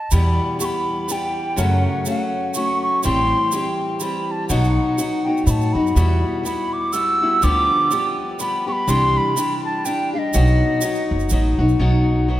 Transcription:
Already playing: flute A5
0.11 steel-string acoustic guitar E2 B2 E3 G3 B3 G4, upright bass E2, flute B5, shaker
0.59 steel-string acoustic guitar E3 G3 B3 G4, flute C#6, shaker
0.65 flute B5
1.08 steel-string acoustic guitar E3 G3 B3 G4, flute G5, shaker
1.56 steel-string acoustic guitar F#2 C#3 F#3 A3 C#4 F#4, upright bass F#2, flute F#5, shaker
1.87 flute F#5
2.05 steel-string acoustic guitar F#3 A3 C#4 F#4, flute F#5, shaker
2.54 steel-string acoustic guitar F#3 A3 C#4 F#4, flute C#6, shaker
2.82 flute C#6
3.03 upright bass A1, steel-string acoustic guitar A2 E3 G3 C4 G4, flute C6, shaker
3.52 steel-string acoustic guitar E3 G3 C4 G4, shaker
4.00 steel-string acoustic guitar E3 G3 C4 G4, flute B5, shaker
4.28 flute A5 B5
4.49 upright bass B1, steel-string acoustic guitar B2 F#3 B3 D#4 F#4, flute F#5, shaker
4.64 shaker
4.77 flute F#5
4.98 steel-string acoustic guitar F#3 B3 D#4 F#4, shaker
5.25 steel-string acoustic guitar D#4 F#4, flute G5
5.29 steel-string acoustic guitar B3
5.37 shaker
5.45 upright bass A2, steel-string acoustic guitar F#3 B3 D#4 F#4, flute B5, shaker
5.51 flute A5
5.61 shaker
5.73 upright bass F#2, steel-string acoustic guitar D#4 F#4, flute B5
5.78 steel-string acoustic guitar B3
5.87 shaker
5.95 steel-string acoustic guitar E2 B2 G3 B3 E4 F#4, upright bass E2, shaker
6.43 steel-string acoustic guitar G3 B3 E4 F#4, flute B5, shaker
6.73 flute D6
6.93 steel-string acoustic guitar G3 B3 E4 F#4, flute E6, shaker
7.21 steel-string acoustic guitar G3 B3 E4 F#4
7.42 upright bass D2, steel-string acoustic guitar D3 F3 G3 B3 G4, flute D6, shaker
7.90 steel-string acoustic guitar F3 G3 B3 G4, shaker
8.39 steel-string acoustic guitar F3 G3 B3 G4, flute B5, shaker
8.67 steel-string acoustic guitar G3 B3 G4, flute C#6
8.72 flute B5
8.88 upright bass C2, steel-string acoustic guitar C3 E3 G3 D4 G4, flute C6, shaker
9.17 flute B5
9.36 steel-string acoustic guitar E3 G3 D4 G4, shaker
9.65 flute A5
9.85 steel-string acoustic guitar E3 G3 D4 G4, flute G5, shaker
10.14 steel-string acoustic guitar G3 D4 G4, flute F5
10.19 flute D#5
10.34 upright bass B1, steel-string acoustic guitar B2 F#3 B3 D#4 F#4, shaker
10.47 shaker
10.81 steel-string acoustic guitar F#3 B3 D#4 F#4, shaker
10.95 shaker
11.11 upright bass F#1
11.19 shaker
11.29 upright bass A1, steel-string acoustic guitar F#3 B3 D#4, shaker
11.34 steel-string acoustic guitar F#4
11.59 upright bass B1, steel-string acoustic guitar B3 D#4 F#4
11.69 shaker
11.79 upright bass B1, steel-string acoustic guitar B2 F#3 B3 D#4 F#4
12.28 steel-string acoustic guitar F#3 B3 D#4 F#4

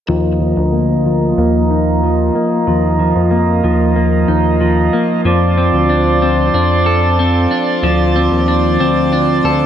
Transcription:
0.09 analog synth bass D#2, clean electric guitar F3, harmonium F4 A#4 D#5 A#5
0.41 clean electric guitar F3
0.57 analog synth bass D2
0.73 clean electric guitar A#3
1.06 clean electric guitar F3
1.38 analog synth bass D#2, clean electric guitar A#3
1.71 clean electric guitar D#4
2.03 clean electric guitar F3
2.35 clean electric guitar A#3
2.67 analog synth bass D#2, clean electric guitar F3
2.99 clean electric guitar F3
3.16 analog synth bass F2
3.31 clean electric guitar A#3
3.64 analog synth bass D#2, clean electric guitar F3
3.96 clean electric guitar A#3
4.28 analog synth bass D#2, clean electric guitar D#4
4.61 clean electric guitar F3
4.93 clean electric guitar A#3
5.25 analog synth bass F2, clean electric guitar F3, harmonium C5 D5 A5
5.58 clean electric guitar C4
5.73 analog synth bass D2
5.89 clean electric guitar D4
6.22 clean electric guitar C4
6.54 analog synth bass F2, clean electric guitar D4
6.86 clean electric guitar A4
7.19 clean electric guitar C4
7.51 clean electric guitar D4
7.83 analog synth bass D2, clean electric guitar F3
8.16 clean electric guitar C4
8.31 analog synth bass D#2
8.48 clean electric guitar D4
8.80 analog synth bass D2, clean electric guitar C4
9.13 clean electric guitar D4
9.44 analog synth bass D2, clean electric guitar A4

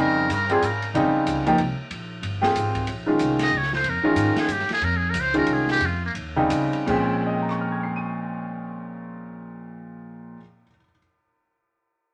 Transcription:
Already playing: upright bass F2, trombone C#3, grand piano C#3 G3 C4 D#4
0.01 muted trumpet A#4
0.29 upright bass G2, trombone C#3, hi-hat pedal, ride
0.34 muted trumpet A#4
0.49 trombone C3, grand piano G3 C4 F4 G#4, ride
0.53 muted trumpet G#4
0.61 upright bass G#2, trombone C#3, muted trumpet A#4, hi-hat pedal, ride
0.82 ride
0.94 upright bass F2, grand piano C#3 G3 C4 D#4, ride
1.15 muted upright bass stroke
1.26 upright bass C#2, hi-hat pedal, ride
1.47 grand piano F3 A#3 D#4 G4, ride
1.58 upright bass C2, ride
1.90 upright bass A#1, ride
2.22 upright bass G1, ride
2.41 grand piano C4 F4 G4 G#4, snare
2.55 upright bass G#1, hi-hat pedal, ride
2.75 kick, ride
2.87 upright bass A#1, ride
3.06 grand piano D#3 G#3 C#4 F4
3.19 upright bass C2, hi-hat pedal, ride
3.39 muted trumpet D#5, snare, ride
3.52 upright bass C#2
3.58 muted trumpet C#5
3.63 snare
3.73 muted trumpet C5, snare
3.84 upright bass F2, ride
3.89 muted trumpet A#4
4.03 grand piano D#3 G#3 C#4 F4, muted upright bass stroke
4.15 upright bass G#2, hi-hat pedal, ride
4.36 muted trumpet G#4, snare, ride
4.48 upright bass G2, hi-hat pedal, ride
4.52 muted trumpet G4
4.59 snare
4.69 snare, ride
4.73 muted trumpet G#4
4.81 upright bass F2, muted trumpet A#4, ride
4.97 muted trumpet G#4
5.10 upright bass C#2, muted trumpet A#4
5.14 hi-hat pedal, ride
5.21 muted trumpet C5
5.34 grand piano D#3 G#3 C#4 F4, muted trumpet A#4, ride
5.46 upright bass C2, ride
5.53 muted trumpet G#4
5.68 muted trumpet G4, snare
5.80 upright bass F2, ride
5.86 muted trumpet F4
6.06 muted trumpet A#3
6.14 upright bass D#2, ride
6.36 grand piano C#3 G3 C4 D#4
6.50 upright bass C#2, hi-hat pedal, ride
6.72 muted upright bass stroke, ride
6.86 upright bass A#1, grand piano A#2 F3 G#3 C4 C#4, kick, crash
7.26 grand piano D#5
7.34 grand piano G5
7.42 grand piano A#5
7.49 grand piano C#6, cross-stick
7.61 grand piano F6
7.72 grand piano G#6
7.83 grand piano C7
7.96 grand piano D#7

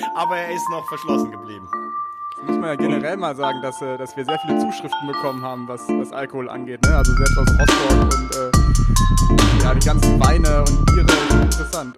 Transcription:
0.03 synth bell A5
0.24 synth bell A#5
0.66 synth bell C6
0.88 synth bell D6
1.09 tine electric piano A3 D4 F4
1.73 synth bell D6
2.49 tine electric piano A3 D4 F4
2.79 tine electric piano A3 D4 F4
3.43 synth bell A5
4.29 synth bell G5
4.49 tine electric piano A3 D4 F4
4.92 synth bell A5
5.13 synth bell D6
5.89 tine electric piano A3 D4 F4
6.83 wobble bass D1, synth bell F6, kick, closed hi-hat
7.05 closed hi-hat
7.17 synth bell E6
7.26 synth bell F6, closed hi-hat
7.47 kick, closed hi-hat
7.60 synth bell G6
7.69 synth bell D6, cross-stick, snare, closed hi-hat
7.90 wobble bass A1, tine electric piano A3 D4 F4, cross-stick, closed hi-hat
8.02 kick
8.11 synth bell E6, closed hi-hat
8.32 open hi-hat
8.53 wobble bass D1, synth bell D6, kick, closed hi-hat
8.75 closed hi-hat
8.96 synth bell C6, closed hi-hat
9.18 closed hi-hat
9.30 tine electric piano A3 D4 F4
9.39 wobble bass A1, synth bell D6, snare, closed hi-hat
9.60 wobble bass D1, cross-stick, closed hi-hat
9.81 closed hi-hat
10.03 tine electric piano A3 D4 F4, open hi-hat
10.24 wobble bass D1, synth bell D6, kick, closed hi-hat
10.45 closed hi-hat
10.66 closed hi-hat
10.88 synth bell E6, kick, closed hi-hat
11.09 synth bell F6, cross-stick, snare, closed hi-hat
11.30 wobble bass A1, tine electric piano A3 D4 F4, cross-stick, closed hi-hat
11.42 kick
11.52 closed hi-hat
11.73 open hi-hat

